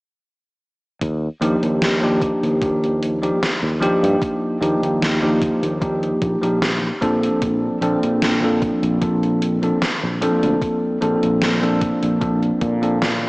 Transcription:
1.01 1.27 D#2 medium
1.01 kick loud
1.01 closed hi-hat medium
1.41 1.55 D#2 loud
1.41 1.97 F3 medium
1.41 1.97 A#3 medium
1.41 1.97 D4 medium
1.41 1.98 D#4 medium
1.41 1.98 G4 medium
1.41 closed hi-hat medium
1.63 2.30 D#2 medium
1.63 closed hi-hat medium
1.82 snare loud
1.82 closed hi-hat medium
2.02 2.56 F3 medium
2.02 2.57 A#3 medium
2.02 2.57 D4 medium
2.02 2.57 D#4 medium
2.02 2.57 G4 medium
2.21 kick loud
2.21 closed hi-hat medium
2.43 3.30 D#2 medium
2.43 closed hi-hat soft
2.61 3.17 F3 medium
2.61 3.17 A#3 medium
2.61 3.18 D4 medium
2.61 3.18 D#4 medium
2.61 3.18 G4 medium
2.61 kick loud
2.61 closed hi-hat medium
2.83 closed hi-hat soft
3.02 closed hi-hat medium
3.22 3.38 F3 medium
3.22 3.38 A#3 medium
3.22 3.38 D4 medium
3.22 3.38 D#4 medium
3.22 3.38 G4 medium
3.22 closed hi-hat soft
3.42 snare loud
3.42 closed hi-hat medium
3.63 3.87 D#2 medium
3.80 4.56 F3 medium
3.80 4.57 A#3 medium
3.80 4.57 D4 medium
3.80 4.57 D#4 medium
3.80 4.57 G4 loud
3.80 closed hi-hat medium
4.03 4.15 G2 loud
4.03 closed hi-hat medium
4.22 kick loud
4.22 closed hi-hat medium
4.61 4.75 D#2 medium
4.61 5.17 F3 medium
4.61 5.17 A#3 medium
4.61 5.17 D4 medium
4.61 5.18 D#4 medium
4.61 5.18 G4 medium
4.61 closed hi-hat medium
4.83 5.50 D#2 medium
4.83 closed hi-hat medium
5.03 snare loud
5.03 closed hi-hat medium
5.22 5.77 F3 medium
5.22 5.77 A#3 medium
5.22 5.77 D4 medium
5.22 5.77 D#4 medium
5.22 5.77 G4 medium
5.42 kick loud
5.42 closed hi-hat medium
5.63 6.10 D#2 medium
5.63 closed hi-hat soft
5.81 6.37 F3 medium
5.81 6.37 A#3 medium
5.81 6.37 D4 medium
5.81 6.38 D#4 medium
5.81 6.38 G4 medium
5.81 kick loud
5.81 closed hi-hat medium
6.03 closed hi-hat soft
6.22 6.35 A#1 medium
6.22 kick loud
6.22 closed hi-hat medium
6.41 6.90 A#1 medium
6.41 6.58 F3 medium
6.41 6.58 A#3 medium
6.41 6.58 D4 medium
6.41 6.58 D#4 medium
6.41 6.58 G4 medium
6.41 closed hi-hat soft
6.62 snare loud
6.62 closed hi-hat medium
7.01 7.28 A#1 medium
7.01 7.77 F3 medium
7.01 7.77 A#3 medium
7.01 7.77 C4 medium
7.01 7.77 D4 medium
7.01 7.78 A4 loud
7.01 kick medium
7.01 closed hi-hat medium
7.23 closed hi-hat soft
7.42 7.68 A#1 medium
7.42 kick loud
7.42 closed hi-hat medium
7.81 7.95 A#1 medium
7.81 8.38 F3 medium
7.81 8.38 A#3 medium
7.81 8.38 C4 medium
7.81 8.38 D4 medium
7.81 8.38 A4 medium
7.81 closed hi-hat medium
8.03 8.70 A#1 medium
8.03 closed hi-hat medium
8.22 snare loud
8.22 closed hi-hat medium
8.42 8.97 F3 medium
8.42 8.97 A#3 medium
8.42 8.97 C4 medium
8.42 8.97 D4 medium
8.42 8.98 A4 medium
8.62 kick loud
8.62 closed hi-hat medium
8.83 9.70 A#1 medium
8.83 closed hi-hat soft
9.01 9.57 F3 medium
9.01 9.58 A#3 medium
9.01 9.58 C4 medium
9.01 9.58 D4 medium
9.01 9.58 A4 medium
9.01 kick loud
9.01 closed hi-hat medium
9.23 closed hi-hat soft
9.42 closed hi-hat medium
9.62 9.78 F3 medium
9.62 9.78 A#3 medium
9.62 9.78 C4 medium
9.62 9.79 D4 medium
9.62 9.79 A4 medium
9.62 closed hi-hat soft
9.82 snare loud
9.82 closed hi-hat medium
10.03 10.27 A#1 medium
10.21 10.97 F3 medium
10.21 10.97 A#3 medium
10.21 10.97 C4 medium
10.21 10.97 D4 medium
10.21 10.98 A4 loud
10.21 closed hi-hat medium
10.43 10.55 D2 loud
10.43 closed hi-hat medium
10.62 kick loud
10.62 closed hi-hat medium
11.01 11.15 A#1 loud
11.01 11.57 F3 medium
11.01 11.57 A#3 medium
11.01 11.58 C4 medium
11.01 11.58 D4 medium
11.01 11.58 A4 medium
11.01 closed hi-hat medium
11.23 11.90 A#1 medium
11.23 closed hi-hat soft
11.42 snare loud
11.42 closed hi-hat medium
11.61 12.16 F3 medium
11.61 12.17 A#3 medium
11.61 12.17 C4 medium
11.61 12.17 D4 medium
11.61 12.17 A4 medium
11.61 closed hi-hat soft
11.82 kick loud
11.82 closed hi-hat medium
12.03 12.50 A#1 medium
12.03 closed hi-hat soft
12.21 12.77 F3 medium
12.21 12.77 A#3 medium
12.21 12.77 C4 medium
12.21 12.78 D4 medium
12.21 12.78 A4 medium
12.21 kick loud
12.21 closed hi-hat medium
12.43 closed hi-hat soft
12.61 13.29 A#2 medium
12.61 kick loud
12.61 closed hi-hat medium
12.82 12.98 F3 medium
12.82 12.98 A#3 medium
12.82 12.98 C4 medium
12.82 12.98 D4 medium
12.82 12.98 A4 medium
12.82 closed hi-hat soft
13.02 snare loud
13.02 closed hi-hat medium

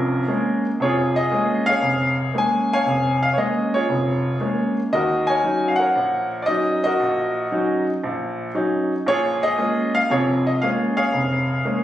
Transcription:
0.00 0.22 F1 medium
0.00 0.22 F2 medium
0.00 0.27 C#4 medium
0.00 0.62 F4 medium
0.00 0.62 A#4 medium
0.28 0.65 G#3 medium
0.28 0.65 A#3 soft
0.28 0.66 C#4 soft
0.80 1.25 F1 medium
0.80 1.81 F4 medium
0.80 1.18 G#4 medium
0.80 1.17 C#5 medium
1.16 1.68 G#4 medium
1.16 1.64 D#5 medium
1.31 1.69 G#3 medium
1.31 1.68 A#3 soft
1.31 1.69 C#4 medium
1.66 2.68 G#4 medium
1.66 2.67 C#5 medium
1.66 2.15 F5 loud
1.82 2.27 F1 medium
2.34 2.71 G#3 soft
2.34 2.72 A#3 soft
2.34 2.72 C#4 medium
2.34 2.69 G#5 medium
2.73 3.32 C#5 medium
2.73 3.21 F5 medium
2.73 3.20 G#5 loud
2.86 3.31 F1 medium
3.23 3.35 F5 medium
3.33 3.75 G#3 medium
3.33 3.38 C#5 medium
3.37 3.75 A#3 soft
3.37 3.75 C#4 medium
3.37 3.74 D#5 medium
3.74 4.74 F4 medium
3.74 4.74 G#4 soft
3.74 4.73 C#5 medium
3.89 4.34 F1 medium
4.40 4.78 G#3 soft
4.40 4.78 A#3 soft
4.40 4.78 C#4 medium
4.93 5.38 D#2 medium
4.93 5.93 F#4 medium
4.93 5.78 A#4 medium
4.93 5.29 D#5 medium
5.27 5.78 C#5 medium
5.27 5.71 G#5 medium
5.44 5.81 F#3 medium
5.44 5.81 C#4 soft
5.44 5.82 D#4 medium
5.68 5.79 F5 medium
5.76 6.79 A#4 medium
5.76 6.26 F#5 medium
5.80 6.79 C#5 medium
5.96 6.41 A#1 medium
6.42 6.47 D5 medium
6.42 6.80 D#5 loud
6.48 6.85 F#3 medium
6.48 6.85 C#4 soft
6.48 6.85 D#4 medium
6.84 7.84 F#4 medium
6.84 7.84 A#4 medium
6.84 7.83 D#5 loud
7.00 7.45 A#1 medium
7.52 7.89 F#3 soft
7.52 7.88 C#4 soft
7.52 7.89 D#4 medium
8.04 8.48 A#1 medium
8.55 8.92 F#3 soft
8.55 8.92 C#4 soft
8.55 8.92 D#4 medium
9.06 9.51 A#1 medium
9.06 9.51 A#2 medium
9.06 10.07 F4 medium
9.06 9.42 G#4 medium
9.06 9.44 C#5 loud
9.43 10.09 G#4 medium
9.43 9.91 D#5 loud
9.58 9.95 G#3 soft
9.58 9.95 A#3 soft
9.58 9.95 C#4 medium
9.95 10.11 F5 loud
10.10 10.55 F1 medium
10.10 10.55 F2 medium
10.10 11.10 F4 medium
10.10 10.95 G#4 medium
10.10 10.47 C#5 medium
10.47 10.52 D#5 medium
10.62 10.99 G#3 medium
10.62 10.99 A#3 soft
10.62 10.99 C#4 medium
10.62 10.70 F5 medium
10.97 11.84 G#4 medium
10.97 11.84 C#5 medium
10.97 11.84 F5 medium
11.13 11.58 F1 medium
11.65 11.84 G#3 soft
11.65 11.84 A#3 soft
11.65 11.84 C#4 medium

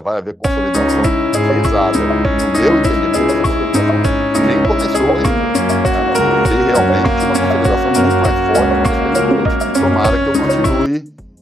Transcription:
0.44 0.73 C#4 medium
0.44 0.48 C#5 medium
0.44 kick medium
0.44 shaker soft
0.74 0.98 C#2 medium
0.74 1.03 D#4 medium
0.74 shaker medium
0.89 shaker soft
1.04 1.22 E4 medium
1.04 1.08 C#5 medium
1.04 kick medium
1.04 shaker soft
1.34 1.58 G#2 medium
1.34 1.52 G#4 medium
1.34 1.38 D#5 medium
1.34 shaker medium
1.50 1.55 C#5 medium
1.64 1.93 E4 medium
1.64 1.70 C#6 medium
1.64 kick medium
1.64 shaker soft
1.94 2.18 C#2 medium
1.94 2.00 C#4 medium
1.94 2.23 D#4 medium
1.94 shaker medium
2.10 2.13 E5 medium
2.25 2.53 C#4 medium
2.25 2.28 C#5 medium
2.25 kick medium
2.39 shaker medium
2.54 2.78 C#2 medium
2.54 2.83 D#4 medium
2.54 shaker medium
2.84 3.13 E4 medium
2.84 2.88 C#5 medium
2.84 kick medium
2.84 shaker soft
3.14 3.38 C#2 medium
3.14 3.43 G#4 medium
3.14 3.18 D#5 medium
3.14 shaker medium
3.29 3.35 C#5 medium
3.29 shaker soft
3.44 3.62 E4 medium
3.44 3.50 C#6 medium
3.44 kick medium
3.44 shaker soft
3.74 3.98 G#2 medium
3.74 3.80 C#4 medium
3.74 4.03 D#4 medium
3.74 shaker medium
3.89 3.93 E5 medium
4.04 4.33 C#4 medium
4.04 4.08 C#5 medium
4.04 kick medium
4.04 shaker soft
4.34 4.58 C#2 medium
4.34 4.63 D#4 medium
4.34 shaker medium
4.65 4.82 E4 medium
4.65 4.68 C#5 medium
4.65 kick medium
4.79 shaker medium
4.94 5.18 C#2 medium
4.94 5.23 G#4 medium
4.94 4.98 D#5 medium
4.94 shaker medium
5.09 5.15 C#5 medium
5.24 5.53 A#3 medium
5.24 5.30 C#6 loud
5.24 kick medium
5.24 shaker soft
5.55 5.78 F#2 medium
5.55 5.60 C#4 medium
5.55 5.83 C#4 medium
5.55 shaker medium
5.69 5.73 E5 medium
5.69 shaker soft
5.84 6.02 F#4 medium
5.84 5.88 C#5 medium
5.84 kick medium
5.84 shaker medium
6.15 6.38 C#2 medium
6.15 6.32 A#4 medium
6.15 shaker medium
6.45 6.74 F#4 medium
6.45 6.48 C#5 medium
6.45 kick loud
6.45 shaker medium
6.75 6.98 F#2 medium
6.75 7.04 C#4 medium
6.75 6.78 D#5 medium
6.75 shaker medium
6.90 6.96 C#5 medium
7.04 7.34 A#3 medium
7.04 7.10 C#6 medium
7.04 kick medium
7.20 shaker medium
7.35 7.58 F#2 medium
7.35 7.41 C#4 medium
7.35 7.64 C#4 medium
7.35 shaker medium
7.50 7.54 E5 medium
7.65 7.94 F#4 medium
7.65 7.68 C#5 medium
7.65 kick medium
7.65 shaker medium
7.95 8.18 F#2 medium
7.95 8.24 A#4 medium
7.95 shaker medium
8.10 shaker soft
8.24 8.42 F#4 medium
8.24 8.28 C#5 medium
8.24 kick medium
8.24 shaker medium
8.55 8.79 C#2 medium
8.55 8.83 C#4 medium
8.55 8.59 D#5 medium
8.55 shaker medium
8.71 8.76 C#5 medium
8.85 9.13 A#3 medium
8.85 8.91 C#6 medium
8.85 kick loud
8.85 shaker soft
9.15 9.38 C#2 medium
9.15 9.32 A#4 medium
9.15 9.24 C#5 medium
9.15 shaker medium
9.31 9.34 C#4 medium
9.45 9.73 A#4 medium
9.45 9.51 D#5 medium
9.45 kick medium
9.60 9.69 E5 medium
9.60 shaker soft
9.75 9.99 F#2 medium
9.75 10.03 C#4 medium
9.75 9.84 C#4 medium
9.75 shaker medium
10.05 10.33 C#4 medium
10.05 10.08 C#5 medium
10.05 kick medium
10.05 shaker medium
10.35 10.58 C#2 medium
10.35 10.38 C#4 medium
10.35 10.63 D#4 medium
10.35 shaker medium
10.49 10.55 C#5 medium
10.49 shaker soft
10.64 10.82 E4 medium
10.64 10.70 C#6 loud
10.64 kick medium
10.64 shaker soft

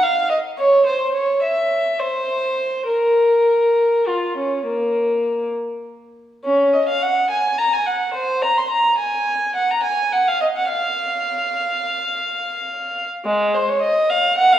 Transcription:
0.03 0.30 F5 medium
0.30 0.38 D#5 medium
0.58 0.85 C#5 medium
0.86 1.13 C5 medium
1.14 1.42 C#5 medium
1.43 1.99 E5 medium
2.00 2.88 C5 medium
2.87 4.04 A#4 medium
4.07 4.37 F4 medium
4.37 4.66 C#4 soft
4.67 5.53 A#3 soft
6.44 6.73 C#4 medium
6.74 6.88 D#5 medium
6.89 7.02 F5 medium
7.02 7.30 F#5 medium
7.30 7.58 G#5 medium
7.58 7.72 A#5 medium
7.73 7.87 G#5 medium
7.86 8.14 F#5 medium
8.14 8.42 C5 medium
8.42 8.56 A#5 medium
8.58 8.71 C6 medium
8.70 8.98 A#5 medium
8.98 9.54 G#5 medium
9.56 9.69 F#5 medium
9.70 9.84 A#5 medium
9.83 10.11 G#5 medium
10.12 10.27 F#5 medium
10.28 10.42 F5 medium
10.41 10.47 D#5 medium
10.56 10.69 F#5 medium
10.69 13.06 F5 medium
13.25 13.53 G#3 medium
13.54 13.68 C5 medium
13.69 13.82 C#5 medium
13.81 14.09 D#5 medium
14.10 14.38 F5 medium
14.38 14.51 F#5 medium
14.53 14.58 F5 medium

